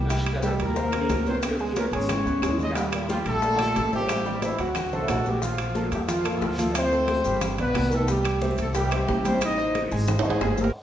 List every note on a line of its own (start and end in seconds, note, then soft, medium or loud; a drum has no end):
0.00 0.54 C2 medium
0.10 0.37 G3 medium
0.10 0.38 G4 medium
0.10 0.38 G5 medium
0.10 high bongo medium
0.10 high conga soft
0.10 high timbale medium
0.10 maracas medium
0.26 high bongo soft
0.26 high conga soft
0.26 high timbale medium
0.26 claves medium
0.26 maracas soft
0.43 0.70 G3 medium
0.43 0.51 A3 medium
0.43 0.70 G4 medium
0.43 0.51 A4 medium
0.43 0.70 G5 medium
0.43 high bongo medium
0.43 high conga medium
0.43 maracas medium
0.59 1.06 D#2 medium
0.59 1.23 A#3 medium
0.59 1.23 A#4 medium
0.59 high conga soft
0.59 high timbale medium
0.59 maracas soft
0.76 0.90 A#3 medium
0.76 0.90 A#4 medium
0.76 0.90 C5 medium
0.76 high bongo medium
0.76 high conga soft
0.76 maracas medium
0.92 1.20 A#3 medium
0.92 1.21 A#4 medium
0.92 1.21 C5 medium
0.92 high bongo soft
0.92 high conga soft
0.92 high timbale medium
0.92 claves medium
0.92 maracas soft
1.09 1.87 C#2 medium
1.09 high bongo soft
1.09 low bongo medium
1.09 high conga medium
1.09 high timbale medium
1.09 low timbale medium
1.09 maracas medium
1.26 1.54 B3 medium
1.26 1.35 C4 medium
1.26 1.54 B4 medium
1.26 1.35 C5 medium
1.26 1.54 C#5 medium
1.26 high bongo soft
1.26 high conga medium
1.26 maracas soft
1.42 high bongo medium
1.42 high conga soft
1.42 high timbale medium
1.42 claves medium
1.42 maracas medium
1.59 1.74 G#3 medium
1.59 1.74 G#4 medium
1.59 1.74 G#5 medium
1.59 high bongo soft
1.59 high conga soft
1.59 maracas soft
1.76 1.84 A#3 medium
1.76 1.90 B3 medium
1.76 1.84 A#4 medium
1.76 1.90 B4 medium
1.76 1.90 C#5 medium
1.76 high bongo medium
1.76 high conga loud
1.76 high timbale medium
1.76 maracas medium
1.92 2.23 G#1 medium
1.92 2.20 G#3 medium
1.92 2.56 C#4 medium
1.92 2.20 G#4 medium
1.92 2.55 C#5 medium
1.92 2.20 G#5 medium
1.92 high timbale medium
1.92 maracas soft
2.09 high bongo medium
2.09 high conga soft
2.09 low conga medium
2.09 high timbale medium
2.09 claves medium
2.09 maracas medium
2.25 2.41 C#2 medium
2.25 2.39 B3 medium
2.25 2.40 B4 medium
2.25 2.40 C#5 medium
2.25 high bongo soft
2.25 high conga soft
2.25 maracas soft
2.42 3.20 D#2 medium
2.42 2.70 G#3 medium
2.42 2.70 G#4 medium
2.42 2.70 G#5 medium
2.42 high bongo soft
2.42 low bongo medium
2.42 high conga medium
2.42 high timbale medium
2.42 low timbale medium
2.42 claves medium
2.42 maracas medium
2.59 2.68 D#4 medium
2.59 2.69 D#5 loud
2.59 high bongo soft
2.59 high conga medium
2.59 maracas soft
2.75 3.03 G3 medium
2.75 3.03 G4 medium
2.75 3.03 G5 medium
2.75 high bongo medium
2.75 high conga soft
2.75 high timbale medium
2.75 maracas medium
2.92 high bongo soft
2.92 high conga soft
2.92 high timbale loud
2.92 claves medium
2.92 maracas soft
3.09 3.18 F3 medium
3.09 3.37 G3 medium
3.09 3.17 F4 medium
3.09 3.37 G4 medium
3.09 3.37 G5 medium
3.09 high bongo medium
3.09 high conga medium
3.09 maracas medium
3.25 3.72 A#1 loud
3.25 3.89 A3 medium
3.25 3.89 A4 loud
3.25 high conga soft
3.25 high timbale medium
3.25 maracas soft
3.42 3.56 A#3 medium
3.42 3.56 A#4 medium
3.42 3.57 D5 medium
3.42 high bongo medium
3.42 high conga soft
3.42 maracas medium
3.59 3.86 A#2 medium
3.59 3.87 G4 medium
3.59 3.87 D5 medium
3.59 high bongo soft
3.59 high conga soft
3.59 high timbale medium
3.59 claves medium
3.59 maracas soft
3.76 4.53 A1 medium
3.76 high bongo soft
3.76 low bongo medium
3.76 high conga medium
3.76 high timbale medium
3.76 maracas medium
3.92 4.40 G3 medium
3.92 4.20 C4 medium
3.92 4.40 G4 loud
3.92 4.20 C5 medium
3.92 4.20 E5 medium
3.92 high bongo soft
3.92 high conga medium
3.92 maracas soft
4.09 high bongo medium
4.09 high conga soft
4.09 high timbale loud
4.09 claves medium
4.09 maracas medium
4.25 4.39 G3 medium
4.25 4.39 G4 medium
4.25 4.40 G5 medium
4.25 high bongo soft
4.25 maracas soft
4.42 4.60 E3 medium
4.42 4.56 C4 medium
4.42 4.59 E4 medium
4.42 4.56 C5 medium
4.42 4.56 E5 medium
4.42 high bongo medium
4.42 high conga medium
4.42 high timbale medium
4.42 maracas medium
4.59 4.90 D2 medium
4.59 4.87 F#3 medium
4.59 5.26 F#3 medium
4.59 4.87 F#4 medium
4.59 5.27 F#4 medium
4.59 4.87 F#5 medium
4.59 high timbale medium
4.59 maracas soft
4.75 high bongo medium
4.75 high conga soft
4.75 low conga medium
4.75 high timbale medium
4.75 claves medium
4.75 maracas medium
4.92 5.08 C2 medium
4.92 5.06 A3 medium
4.92 5.24 A3 medium
4.92 5.24 A4 medium
4.92 5.06 A4 medium
4.92 5.06 C5 medium
4.92 high bongo soft
4.92 high conga soft
4.92 low conga medium
4.92 maracas soft
5.08 5.86 A#1 medium
5.08 5.36 F#3 medium
5.08 5.36 F#4 medium
5.08 5.37 F#5 medium
5.08 high bongo soft
5.08 low bongo medium
5.08 high conga medium
5.08 high timbale medium
5.08 low timbale medium
5.08 claves medium
5.08 maracas medium
5.26 5.43 G3 medium
5.26 5.42 G4 medium
5.26 high bongo soft
5.26 high conga medium
5.26 maracas soft
5.42 5.70 F3 medium
5.42 5.89 F3 medium
5.42 5.88 F4 medium
5.42 5.70 F4 medium
5.42 5.70 F5 medium
5.42 high bongo medium
5.42 maracas medium
5.58 high conga soft
5.58 high timbale medium
5.58 claves medium
5.58 maracas soft
5.75 6.03 A#3 medium
5.75 6.03 A4 medium
5.75 6.03 A#4 medium
5.75 high bongo medium
5.75 high conga medium
5.75 maracas soft
5.92 6.38 F2 medium
5.92 6.01 G3 medium
5.92 5.99 G4 medium
5.92 high conga soft
5.92 high timbale medium
5.92 maracas medium
6.08 6.22 F3 medium
6.08 6.56 F3 medium
6.08 6.22 F4 medium
6.08 6.55 F4 medium
6.08 6.22 F5 medium
6.08 high bongo medium
6.08 high conga soft
6.08 high timbale medium
6.08 maracas medium
6.24 6.52 A#3 medium
6.24 6.53 A4 medium
6.24 6.53 A#4 medium
6.24 high conga soft
6.24 high timbale medium
6.24 claves medium
6.24 maracas soft
6.41 7.19 D2 medium
6.41 high bongo medium
6.41 low bongo medium
6.41 high conga medium
6.41 maracas soft
6.58 6.86 F3 medium
6.58 6.75 A3 medium
6.58 6.86 F4 medium
6.58 6.74 A4 medium
6.58 6.86 F5 medium
6.58 high conga medium
6.58 high timbale medium
6.58 maracas medium
6.75 7.39 C4 medium
6.75 7.38 C5 loud
6.75 high bongo medium
6.75 high conga soft
6.75 high timbale loud
6.75 claves medium
6.75 maracas loud
6.92 7.20 A3 medium
6.92 7.20 A4 medium
6.92 7.20 C5 medium
6.92 high conga soft
6.92 maracas soft
7.08 high bongo medium
7.08 high conga medium
7.08 high timbale medium
7.08 maracas soft
7.24 7.56 G1 medium
7.24 7.53 G3 medium
7.24 7.53 G4 medium
7.24 7.53 G5 medium
7.24 high bongo soft
7.24 high conga soft
7.24 maracas medium
7.41 high bongo medium
7.41 high conga soft
7.41 low conga medium
7.41 high timbale medium
7.41 claves medium
7.41 maracas medium
7.58 7.73 B1 medium
7.58 7.90 B3 medium
7.58 7.73 B3 medium
7.58 7.90 B4 loud
7.58 7.73 B4 medium
7.58 7.73 D5 medium
7.58 high bongo soft
7.58 high conga soft
7.58 low conga medium
7.58 high timbale medium
7.58 maracas soft
7.74 8.52 C2 medium
7.74 8.03 B3 medium
7.74 8.03 B4 medium
7.74 8.03 D5 medium
7.74 high bongo medium
7.74 low bongo medium
7.74 high conga medium
7.74 high timbale medium
7.74 low timbale medium
7.74 claves medium
7.74 maracas soft
7.91 8.09 A3 medium
7.91 8.09 A4 medium
7.91 high bongo soft
7.91 high conga medium
7.91 maracas medium
8.08 8.36 G3 medium
8.08 8.55 G3 medium
8.08 8.36 G4 medium
8.08 8.55 G4 medium
8.08 8.36 G5 medium
8.08 high bongo medium
8.08 high conga soft
8.08 maracas loud
8.25 high conga soft
8.25 high timbale loud
8.25 claves medium
8.25 maracas soft
8.42 8.70 C4 medium
8.42 8.70 C5 medium
8.42 8.70 E5 medium
8.42 high bongo medium
8.42 high conga loud
8.42 maracas soft
8.58 9.05 C2 medium
8.58 8.67 A3 medium
8.58 8.67 A4 medium
8.58 high conga soft
8.58 high timbale medium
8.58 maracas medium
8.74 9.22 G3 medium
8.74 8.89 G3 medium
8.74 8.89 G4 medium
8.74 9.22 G4 medium
8.74 8.89 G5 medium
8.74 high bongo medium
8.74 high timbale medium
8.74 maracas medium
8.91 9.19 C4 medium
8.91 9.19 C5 medium
8.91 9.20 E5 medium
8.91 high conga soft
8.91 high timbale loud
8.91 claves medium
8.91 maracas soft
9.08 9.86 A1 medium
9.08 high bongo medium
9.08 low bongo medium
9.08 high conga medium
9.08 low timbale medium
9.08 maracas soft
9.24 9.52 G3 medium
9.24 9.42 C4 medium
9.24 9.52 G4 medium
9.24 9.42 C5 loud
9.24 9.53 G5 medium
9.24 high conga medium
9.24 high timbale medium
9.24 maracas medium
9.41 9.79 D#4 medium
9.41 9.79 D#5 loud
9.41 high bongo medium
9.41 high conga soft
9.41 high timbale loud
9.41 claves medium
9.41 maracas medium
9.57 9.85 C4 medium
9.57 9.85 C5 medium
9.57 9.86 D#5 medium
9.57 high conga soft
9.57 maracas soft
9.75 high bongo soft
9.75 high conga medium
9.75 high timbale medium
9.75 maracas soft
9.91 10.23 G#1 loud
9.91 10.19 G#3 medium
9.91 10.19 G#4 medium
9.91 10.19 G#5 medium
9.91 high bongo soft
9.91 high conga soft
9.91 maracas medium
10.07 high bongo medium
10.07 high conga soft
10.07 low conga medium
10.07 high timbale medium
10.07 claves medium
10.07 maracas medium
10.19 high timbale loud
10.24 10.40 G#1 medium
10.24 10.57 G#3 medium
10.24 10.38 C4 medium
10.24 10.57 G#4 loud
10.24 10.39 C5 medium
10.24 10.39 D#5 medium
10.24 high bongo soft
10.24 high conga soft
10.24 low conga medium
10.24 maracas soft
10.30 high timbale loud
10.41 10.74 G1 medium
10.41 10.69 C4 medium
10.41 10.69 C5 medium
10.41 10.69 D#5 medium
10.41 high bongo medium
10.41 low bongo medium
10.41 high conga medium
10.41 low timbale medium
10.41 claves medium
10.41 maracas soft
10.58 10.74 A#3 medium
10.58 10.74 A#4 medium
10.58 high bongo soft
10.58 high conga medium
10.58 maracas medium
10.64 low timbale medium